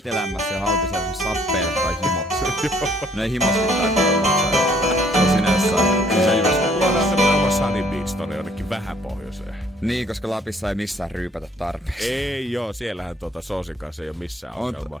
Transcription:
0.11 0.29 G4 medium
0.39 0.56 D4 loud
0.66 0.84 E4 medium
0.93 1.11 F#4 medium
1.20 1.34 G4 loud
1.35 1.48 F#4 medium
1.49 1.62 E4 medium
1.62 1.75 D4 medium
1.76 1.93 C4 medium
2.03 2.20 E4 medium
2.30 2.44 F#4 medium
2.45 2.58 G4 medium
2.58 2.71 A4 loud
2.72 2.85 F#4 loud
2.85 3.39 G4 loud
3.41 3.95 C3 medium
3.41 3.54 G3 medium
3.41 3.58 G4 medium
3.41 3.95 E5 medium
3.55 3.68 A3 medium
3.68 3.82 B3 medium
3.68 3.86 D4 medium
3.82 3.96 A3 medium
3.96 4.14 E3 medium
3.96 4.52 G3 medium
3.96 4.14 E4 loud
3.96 4.14 D5 medium
4.24 4.42 D3 medium
4.24 4.43 F#4 medium
4.24 4.39 C5 medium
4.37 4.52 D5 medium
4.53 4.72 C3 medium
4.53 5.12 E3 medium
4.53 4.68 G4 loud
4.53 5.12 E5 medium
4.68 4.83 F#4 medium
4.82 5.02 B2 medium
4.82 4.98 E4 medium
4.97 5.13 D4 medium
5.14 5.33 D3 medium
5.14 5.34 F#3 medium
5.14 5.76 F#4 medium
5.14 5.34 D5 medium
5.46 5.66 C3 medium
5.46 5.61 G3 medium
5.46 5.66 D5 medium
5.63 5.78 A3 medium
5.77 5.98 B2 medium
5.77 5.98 G3 medium
5.77 6.43 E4 medium
5.77 6.43 E5 medium
6.10 6.32 A2 medium
6.10 6.27 F#3 medium
6.27 6.44 E3 medium
6.44 6.67 C3 medium
6.44 6.62 D3 medium
6.44 6.67 D4 medium
6.44 6.67 F#5 medium
6.62 6.80 E3 medium
6.81 7.04 B2 medium
6.81 6.99 F#3 medium
6.81 7.04 C4 medium
6.81 7.04 A5 medium
6.99 7.17 G3 medium
7.17 11.53 G2 medium
7.17 11.56 G3 medium
7.17 11.53 B3 medium
7.17 11.53 D4 medium
7.17 11.56 G4 medium
7.17 11.53 D5 medium

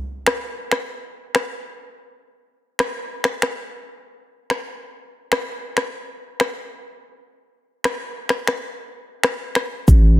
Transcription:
0.26 finger snap medium
0.26 cross-stick loud
0.71 finger snap medium
0.71 cross-stick medium
1.35 finger snap medium
1.35 cross-stick medium
2.79 finger snap medium
2.79 cross-stick loud
3.24 finger snap medium
3.24 cross-stick medium
3.42 finger snap medium
3.42 cross-stick medium
4.50 finger snap medium
4.50 cross-stick medium
5.32 finger snap medium
5.32 cross-stick loud
5.77 finger snap medium
5.77 cross-stick medium
6.40 finger snap medium
6.40 cross-stick medium
7.84 finger snap medium
7.84 cross-stick loud
8.29 finger snap medium
8.29 cross-stick medium
8.47 finger snap medium
8.47 cross-stick medium
9.23 finger snap medium
9.23 cross-stick medium
9.55 finger snap medium
9.55 cross-stick medium
9.88 10.19 A1 loud
9.88 kick loud
9.88 shaker medium

